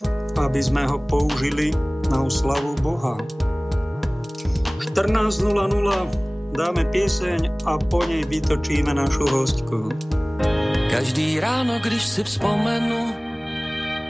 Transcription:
Already playing: G#3 G#4 B4 D#5
0.03 G#1 G#3 G#4 B4 D#5, kick, closed hi-hat
0.34 G#1 G#3 G#4 B4 D#5, kick, closed hi-hat
0.57 G#2
0.67 G#1, kick, closed hi-hat
0.88 closed hi-hat
1.09 G#1, kick
1.20 kick, closed hi-hat
1.31 clap
1.41 A#1
1.51 cross-stick, closed hi-hat
1.57 G#1
1.62 closed hi-hat
1.71 D#2 D#3 D#4 G#4 A#4, kick, closed hi-hat
1.93 C#2
2.02 D#2 D#3 D#4 G#4 A#4, kick, closed hi-hat
2.14 closed hi-hat
2.25 G2
2.33 C#2 D#3 D#4 G#4 A#4, kick, closed hi-hat
2.56 clap
2.77 A#2, kick, closed hi-hat
3.09 D#3
3.19 cross-stick
3.30 closed hi-hat
3.38 D#2 D#3 D#4 G#4 A#4, kick, closed hi-hat
3.61 C#2
3.70 D#2 D#3 D#4 G#4 A#4, kick, closed hi-hat
3.92 D#3
4.03 A#2, kick, cross-stick, closed hi-hat
4.24 closed hi-hat
4.29 closed hi-hat
4.35 closed hi-hat
4.40 closed hi-hat
4.45 D#2, kick
4.56 kick, closed hi-hat
4.66 clap
4.76 D#3
4.87 cross-stick, closed hi-hat
4.92 D#2
4.98 closed hi-hat
5.06 G#1 G#3 G#4 B4 D#5, kick, closed hi-hat
5.29 B1
5.38 G#1 G#3 G#4 B4 D#5, kick, closed hi-hat
5.50 closed hi-hat
5.61 D#3
5.69 G#1 G#3 G#4 B4 D#5, kick, closed hi-hat
5.92 B1, clap
6.02 G#1
6.13 G#1, kick, closed hi-hat
6.55 cross-stick
6.65 closed hi-hat
6.74 G#1 G#3 G#4 B4 D#5, kick, closed hi-hat
7.06 G#1 G#3 G#4 B4 D#5, kick, closed hi-hat
7.28 G#2
7.39 G#1, kick, closed hi-hat
7.60 closed hi-hat
7.81 G#1, kick
7.91 kick, closed hi-hat
8.02 clap
8.12 A#1
8.23 cross-stick, closed hi-hat
8.28 G#1
8.33 closed hi-hat
8.42 D#2 D#3 D#4 G#4 A#4, kick, closed hi-hat
8.65 C#2
8.74 D#2 D#3 D#4 G#4 A#4, kick, closed hi-hat
8.86 closed hi-hat
8.96 G2
9.05 C#2 D#3 D#4 G#4 A#4, kick, closed hi-hat
9.28 clap
9.49 A#2, kick, closed hi-hat
9.80 D#3
9.91 cross-stick
10.01 closed hi-hat
10.10 D#2 D#3 D#4 G#4 A#4, kick, closed hi-hat
10.32 C#2
10.41 D#2 D#3 D#4 G#4 A#4, kick, closed hi-hat
10.64 D#3
10.74 A#2, kick, cross-stick, closed hi-hat
10.95 closed hi-hat
11.01 closed hi-hat

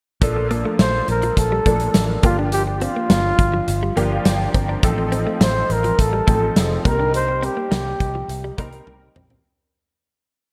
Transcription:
0.21 A#1 F3 A#3 D4 A4, kick, closed hi-hat
0.36 muted clean electric guitar stroke
0.51 A#3, closed hi-hat
0.65 A3
0.79 A#1 A3 C5, snare, closed hi-hat
1.08 A#1 A#4, muted clean electric guitar stroke, closed hi-hat
1.22 F3, closed hi-hat
1.37 A#1 A4, muted clean electric guitar stroke, kick, closed hi-hat
1.52 G3
1.65 A#1 F3 A3 A#3 D4 A4, kick, closed hi-hat
1.80 closed hi-hat
1.94 A1, muted clean electric guitar stroke, snare, closed hi-hat
2.23 G1 F3 A#3 D4 F4 G4, kick, closed hi-hat
2.39 D4
2.52 G4, closed hi-hat
2.67 muted clean electric guitar stroke
2.75 G4
2.81 C4 F4, closed hi-hat
2.96 A#3
3.10 G1 A#3, snare, closed hi-hat
3.39 G1, muted clean electric guitar stroke, kick, closed hi-hat
3.54 F3
3.68 G1, muted clean electric guitar stroke, closed hi-hat
3.83 G3
3.96 G1 F3 A#3 D4 G4 F5, closed hi-hat
4.25 G1 G5, muted clean electric guitar stroke, snare, closed hi-hat
4.54 G1 C4 A#5, kick, closed hi-hat
4.69 D4
4.83 A1 F3 C4 D#4 A4, kick, closed hi-hat
4.98 muted clean electric guitar stroke
5.12 C4, closed hi-hat
5.27 A3
5.41 A1 A3 C5, snare, closed hi-hat
5.70 A1 A#4, muted clean electric guitar stroke, closed hi-hat
5.84 F3, closed hi-hat
5.99 A1 A4, muted clean electric guitar stroke, kick, closed hi-hat
6.13 G3
6.27 A1 F3 A3 C4 D#4 G#4, kick, closed hi-hat
6.35 A4
6.56 F1, muted clean electric guitar stroke, snare, closed hi-hat
6.85 C2 G3 A#3 C4 D#4 A#4, kick, closed hi-hat
6.99 D4
7.14 C5, closed hi-hat
7.28 muted clean electric guitar stroke
7.43 C4 G4, closed hi-hat
7.57 A#3
7.71 C2 A#3, snare, closed hi-hat
8.00 C2, muted clean electric guitar stroke, kick, closed hi-hat
8.15 F3
8.28 C2, muted clean electric guitar stroke, closed hi-hat
8.44 G3
8.57 C2 G3 A#3 C4 D#4 A#4, kick, closed hi-hat
8.72 closed hi-hat
8.87 C2, muted clean electric guitar stroke, high tom
9.16 A#1 C4, mid tom
9.30 C4, floor tom

